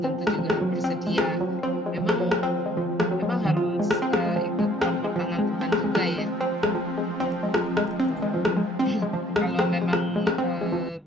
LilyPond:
<<
  \new Staff \with { instrumentName = "Synth drone" } { \clef bass \time 4/4 \key f \minor \tempo 4 = 132 <f c'>1~ | <f c'>1~ | <f c'>1~ | <f c'>1~ |
<f c'>1~ | <f c'>1 | }
  \new Staff \with { instrumentName = "Synth arpeggio sound" } { \clef bass \time 4/4 \key f \minor c'16 r16 aes16 f16 r16 ges16 r16 c'16 r16 aes16 f16 r16 ges16 r16 c'16 r16 | aes16 f16 r16 ges16 r16 c'16 r16 aes16 f16 r16 f16 ges16 aes16 r16 ees16 f'16 | r16 aes16 r16 c'16 r16 aes16 f16 r16 aes16 r16 c'16 r16 aes16 f16 r16 aes16 | r16 c'16 r16 aes16 f16 r16 aes16 r16 c'16 r16 aes16 f16 r16 aes16 r16 c'16 |
r16 aes16 f16 r16 aes16 r16 c'16 r16 aes16 f16 r16 aes16 r16 c'16 r16 aes16 | f16 r16 aes16 r16 c'16 r16 aes16 f16 r16 aes16 r16 c'16 r16 aes16 f16 r16 | }
  \new DrumStaff \with { instrumentName = "Drums" } \drummode { \time 4/4 r8 ss8 ss4 r8 ss8 r4 | r8 ss8 ss4 r8 ss8 r4 | r8 ss8 ss4 r8 ss8 r4 | r8 ss8 ss4 r8 ss8 r4 |
r8 ss8 ss4 r8 ss8 r4 | r8 ss8 ss8. ss16 r8 ss8 r4 | }
>>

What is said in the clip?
tentu juga bersedia. Memang memang harus uh, ikut campur tangan Tuhan juga ya. Uh, kalau memang uh,